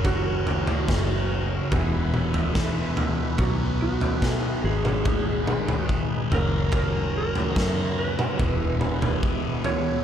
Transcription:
<<
  \new Staff \with { instrumentName = "Electric slide guitar" } { \time 4/4 \key e \lydian \tempo 4 = 72 fis'2. r4 | fis'8 fis'4 gis'4. r8 ais'8 | ais'8 ais'4 b'4. r8 cis''8 | }
  \new Staff \with { instrumentName = "Tonewheel organ" } { \time 4/4 \key e \lydian << { ais'2 b'2~ | b'2.~ b'8 ais''8~ | ais''2 b2 | } \\ { cis'2 e'2 | dis'2.~ dis'8 cis'8~ | cis'2 e'2 | } >> }
  \new Staff \with { instrumentName = "Tonewheel organ" } { \clef bass \time 4/4 \key e \lydian fis2 gis2 | fis4. gis2 fis8~ | fis2 gis2 | }
  \new Staff \with { instrumentName = "Distorted electric guitar" } { \clef bass \time 4/4 \key e \lydian <fis, cis fis>2 <e, b, e>2 | <b, fis b>4. <gis, dis gis>2 <fis, cis fis>8~ | <fis, cis fis>2 <e, b, e>2 | }
  \new Staff \with { instrumentName = "Fingered electric bass" } { \clef bass \time 4/4 \key e \lydian fis,,4 fis,,4 e,,2 | b,,4 b,8 gis,,2 fis,,8~ | fis,,4 fis,4 e,,2 | }
  \new DrumStaff \with { instrumentName = "Drums" } \drummode { \time 4/4 <bd tomfh>8 tomfh16 tomfh16 <bd sn>4 <bd tomfh toml>8 toml16 tomfh16 <bd sn>8 tomfh8 | <bd tomfh>8. tomfh16 <bd sn>8. toml16 <bd tomfh>8 toml16 <tomfh toml>16 bd8 tomfh8 | <bd tomfh>8. tomfh16 <bd sn>8. toml16 <bd tomfh>8 toml16 <tomfh toml>16 bd8 tomfh8 | }
>>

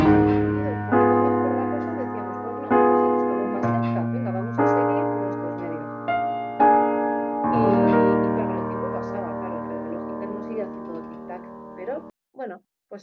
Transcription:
\new Staff \with { instrumentName = "Grand piano" } { \time 4/4 \key ees \major \tempo 4 = 60 aes,4 <ces' f' aes'>4 r4 <ces' f' aes'>4 | bes,4 <bes d' aes'>4 r8 f''8 <bes d' aes' aes''>4 | <ees, bes, g bes ees' bes'>1 | }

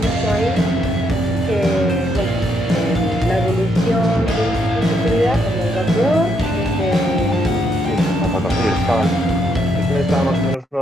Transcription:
<<
  \new Staff \with { instrumentName = "Lead electric guitar" } { \time 4/4 \key f \major \tempo 4 = 114 f''4 e''4 d''8. bes'8. c''8 | d''4. f''4 r4. | f''4 e''4 d''8. c''16 e''4 | a''8. fis''16 g''8. a''16 fis''8. g''16 a''8. r16 |
g''4 f''4 e''8. d''8. e''8 | }
  \new Staff \with { instrumentName = "Overdriven electric guitar" } { \clef bass \time 4/4 \key f \major <f, c f>1 | <bes, f bes>1 | <a, e a>1 | <d a d'>1 |
<f, c f>1 | }
  \new Staff \with { instrumentName = "Picked electric bass" } { \clef bass \time 4/4 \key f \major f,,8 f,,8 f,,8 f,,8 f,,8 f,,8 f,,8 f,,8 | bes,,8 bes,,8 bes,,8 d,8 bes,,8 bes,,8 bes,,8 bes,,8 | a,,8 a,,8 a,,8 a,,8 a,,8 a,,8 a,,8 a,,8 | d,8 d,8 d,8 g,8 d,8 d,8 d,8 e,8 |
f,,8 f,,8 f,,8 f,,8 f,,8 f,,8 f,,8 a,,8 | }
  \new DrumStaff \with { instrumentName = "Drums" } \drummode { \time 4/4 <cymc bd>8 <hho bd>8 <hho sn>8 <hho bd>8 <hho bd>8 hho8 <hho sn>8 hho16 sn16 | <hho bd>8 <hho bd>8 <hho sn>8 <hho bd>16 sn16 <hho bd>8 hho8 <hho sn>8 sn16 tomfh16 | <cymc bd>8 <hho bd>8 <hho sn>8 <hho bd>16 sn16 <hho bd>8 hho8 <hho sn>8 <hho sn>8 | <hho bd>8 <hho bd>8 <hho sn>8 <hho bd>16 sn16 <hho bd>8 hho8 <hho sn>8 <hho bd sn>8 |
<cymc bd>8 <hho bd>8 <hho sn>8 <hho bd>8 <hho bd>8 hho8 <hho sn>8 <hho sn>16 sn16 | }
>>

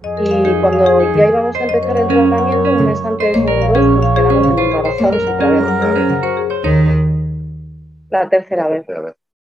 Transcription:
<<
  \new Staff \with { instrumentName = "Marimba" } { \time 3/4 \key f \phrygian \tempo 4 = 109 ees''16 bes'16 f''16 aes'16 r16 f''16 aes'16 r4 ees''16 | ees''16 c''16 ges''16 bes'16 r16 ges''16 bes'16 r4 ees''16 | des''16 bes'16 f''16 aes'16 r16 f''16 aes'16 c''16 f''16 c''16 aes'16 des''16 | des''16 bes'16 ges''16 aes'16 r16 ges''16 aes'16 c''16 ges''16 c''16 aes'16 des''16 |
des''8 r2 r8 | }
  \new Staff \with { instrumentName = "Oboe" } { \time 3/4 \key f \phrygian aes'2~ aes'8. r16 | des''2~ des''8. r16 | des''2~ des''8. r16 | bes'2~ bes'8. r16 |
r2. | }
  \new Staff \with { instrumentName = "Clean electric guitar" } { \time 3/4 \key f \phrygian r8. ees'16 r8. ees'16 r8. c''16 | r8. des'16 r8. des'16 r8. c''16 | r16 bes'16 r16 des'16 r8. des'16 r16 f'16 r16 c''16 | r16 bes'16 r16 des'16 r8. des'16 r16 ges'16 r16 c''16 |
ees'8 r2 r8 | }
  \new Staff \with { instrumentName = "Cello" } { \clef bass \time 3/4 \key f \phrygian r2 ees16 r8. | r2 des16 r8. | bes16 r4. r16 des16 r8. | bes16 r4. r16 des16 r8. |
ees8 r2 r8 | }
  \new Staff \with { instrumentName = "Double bass" } { \clef bass \time 3/4 \key f \phrygian f,2. | ges,2. | bes,,2. | ges,2. |
ees,8 r2 r8 | }
>>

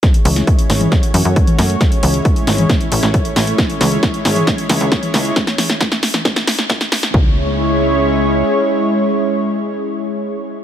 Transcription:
<<
  \new Staff \with { instrumentName = "Analog synth pad" } { \time 4/4 \key cis \minor \tempo 4 = 135 <gis cis' e' cis''>8 <gis cis' e' cis''>8 <gis cis' e' cis''>8 <gis cis' e' cis''>8 <a cis' fis' cis''>8 <a cis' fis' cis''>8 <a cis' fis' cis''>8 <a cis' fis' cis''>8 | <gis cis' e' cis''>8 <gis cis' e' cis''>8 <gis cis' e' cis''>8 <gis cis' e' cis''>8 <a cis' e' cis''>8 <a cis' e' cis''>8 <a cis' e' cis''>8 <a cis' e' cis''>8 | <gis cis' e' cis''>8 <gis cis' e' cis''>8 <gis cis' e' cis''>8 <gis cis' e' cis''>8 <gis cis' e' cis''>8 <gis cis' e' cis''>8 <gis cis' e' cis''>8 <gis cis' e' cis''>8 | r1 |
<gis cis' e' cis''>1~ | <gis cis' e' cis''>1 | }
  \new Staff \with { instrumentName = "Analog synth bass" } { \clef bass \time 4/4 \key cis \minor r8 cis,8 r8 gis,,8 r8 fis,16 fis,8 r16 fis,8 | r8 cis,8 r8 gis,,8 r8 a,,16 a,,8 r16 a,,8 | r8 cis,8 r8 gis,,8 r8 cis,16 cis,8 r16 cis,8 | r1 |
cis,2. r4 | r1 | }
  \new DrumStaff \with { instrumentName = "Drums" } \drummode { \time 4/4 <hh bd sn>16 hh16 <hho toml>16 <hh sn>16 <hh bd>16 hh16 <hho sn>16 <hh toml>16 <hh bd sn>16 hh16 <hho toml>16 hh16 <hh bd>16 <hh toml>16 <hho sn>16 hh16 | <hh bd sn>16 hh16 <hho toml>16 hh16 <hh bd>16 hh16 <hho sn>16 <hh toml>16 <hh bd sn>16 hh16 hho16 <hh sn>16 <hh bd>16 hh16 <hho sn>16 hh16 | <hh bd sn>16 hh16 <hho sn toml>16 hh16 <hh bd sn>16 hh16 <hho sn>16 <hh toml>16 <hh bd sn>16 hh16 <hho sn toml>16 hh16 <hh bd sn>16 <hh toml>16 <hho sn>16 hh16 | <hh bd sn>16 <hh sn>16 <hho sn toml>16 <hh sn>16 <hh bd sn>16 <hh sn>16 <hho sn>16 <hh sn toml>16 <hh bd sn>16 <hh sn>16 <hho sn>16 <hh sn>16 <hh bd sn>16 <hh sn>16 <hho sn>16 <hh sn>16 |
bd4 r4 r4 r4 | r4 r4 r4 r4 | }
>>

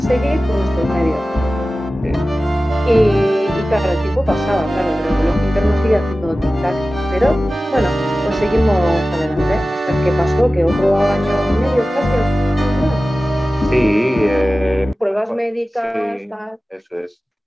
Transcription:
<<
  \new Staff \with { instrumentName = "Violin" } { \time 4/4 \key c \dorian \tempo 4 = 113 f''8. ees''8. c''2 r8 | ees''16 d''16 f''8 f''8. g''8. a''8 bes''8 a''8 | g''8. f''8. d''2 r8 | ees''16 f''16 ees''8 g''8 f''8 g''8 bes''4 a''8~ |
a''8 a''8 bes''8 a''2 r8 | d''16 c''16 d''8 d''8. ees''16 f''4. ees''8~ | ees''2. r4 | }
  \new Staff \with { instrumentName = "Bandoneon" } { \time 4/4 \key c \dorian f'8. ees'8. c'2 r8 | ees'16 d'16 f'8 f'8. g'8. a'8 bes'8 a'8 | g'8. f'8. d'2 r8 | ees'16 f'16 ees'8 g'8 f'8 g'8 bes'4 a'8~ |
a'8 a'8 bes'8 a'2 r8 | d'16 c'16 d'8 d'8. ees'16 f'4. ees'8~ | ees'2. r4 | }
  \new Staff \with { instrumentName = "Bandoneon" } { \time 4/4 \key c \dorian a8. <g a>8. <f a>2 r8 | a4 <a d'>8. d'2 r16 | <c' ees'>8. c'8. <g b>2 r8 | g2 <d' ees'>8 <d' ees'>4 <d' fis'>8~ |
<d' fis'>4. <d' fis'>2 r8 | <f b>4 <f b>4 <b d'>4. g8~ | g2. r4 | }
  \new Staff \with { instrumentName = "Grand piano" } { \clef bass \time 4/4 \key c \dorian << { <c, c g a f'>4. <c, c g a f'>8 r8 <c, c g a f'>4. | <d, d f a f'>4. <a,, a, d f a f'>8 r8 <d, d f a f'>4. | <g,, g, ees g c' g'>4. <g,, g, ees g c' g'>8 <g,, g, d g b g'>8 <d, d g b g'>4. | <c, c ees c' d' g'>4. <g,, g, ees c' d' g'>8 r8 <c, c ees c' g' d''>4. |
<d, d fis a fis'>4. <a,, a, d fis a fis'>8 r8 <d, d fis a fis'>4. | <g,, g, d g b f'>4. <d, d g b f'>8 r8 <g,, g, d g b f'>4. | <c, c ees g c' ees'>4. <g,, g, d g c' ees'>8 r8 <c, c g c' d' ees'>4. | } \\ { r2. r8 r32 b,,32 c,32 des,32 | r1 | r2. r8 r32 a,,32 bes,,32 b,,32 | r2. r8 r32 b,,32 c,32 des,32 |
r1 | r1 | r1 | } >> }
  \new Staff \with { instrumentName = "Upright bass" } { \clef bass \time 4/4 \key c \dorian c,4~ c,16. r32 c,16. r8 r32 c,4~ c,32 b,,32 c,32 des,32 | d,4~ d,16. r32 a,,16. r8 r32 d,4~ d,16. r32 | g,,4~ g,,16. r32 g,,16. r32 g,,16. r32 d,4~ d,32 a,,32 bes,,32 b,,32 | c,4~ c,16. r32 g,,16. r8 r32 c,4~ c,32 b,,32 c,32 des,32 |
d,4~ d,16. r32 a,,16. r8 r32 d,4~ d,16. r32 | g,,4~ g,,16. r32 d,16. r8 r32 g,,4~ g,,16. r32 | c,4~ c,16. r32 g,,16. r8 r32 c,4~ c,16. r32 | }
>>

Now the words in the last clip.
seguir por nuestros medios. Y, claro, el tiempo pasaba, claro, el reloj interno sigue haciendo tic-tac, pero bueno, pues seguimos adelante hasta que pasó que otro año y medio casi al final. Sí. Eh, Pruebas médicas, Eso es.